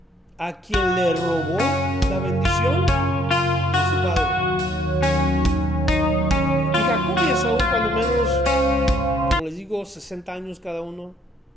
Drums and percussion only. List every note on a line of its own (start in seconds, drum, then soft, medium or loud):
0.74 kick medium
0.74 closed hi-hat soft
1.16 closed hi-hat soft
1.59 closed hi-hat medium
2.02 kick medium
2.02 closed hi-hat soft
2.45 kick medium
2.45 closed hi-hat medium
2.88 kick medium
2.88 closed hi-hat medium
3.31 closed hi-hat medium
3.74 closed hi-hat soft
4.16 kick medium
4.16 closed hi-hat soft
4.59 closed hi-hat soft
5.03 closed hi-hat medium
5.45 kick medium
5.45 closed hi-hat soft
5.88 kick medium
5.88 closed hi-hat medium
6.31 kick medium
6.31 closed hi-hat medium
6.74 closed hi-hat medium
7.17 closed hi-hat soft
7.60 kick medium
7.60 closed hi-hat medium
8.02 closed hi-hat soft
8.46 closed hi-hat medium
8.88 kick medium
8.88 closed hi-hat soft
9.31 kick medium
9.31 closed hi-hat medium